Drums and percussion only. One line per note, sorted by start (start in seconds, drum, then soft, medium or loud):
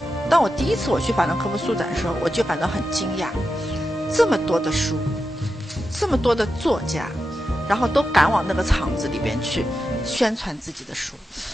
0.58 taiko loud
0.93 taiko low medium
1.97 taiko medium
2.66 taiko low medium
3.35 taiko loud
3.69 taiko low medium
4.73 taiko medium
5.06 taiko mid medium
5.41 taiko low-mid medium
5.76 taiko low loud
6.12 taiko loud
6.47 taiko low medium
7.49 taiko medium
8.17 taiko low medium
8.86 taiko loud
9.21 taiko low medium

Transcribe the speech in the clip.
当我第一次我去法兰克福书展的时候，我就感到很惊讶，这么多的书，这么多的作家。然后都赶往那个厂子里边去宣传自己的书。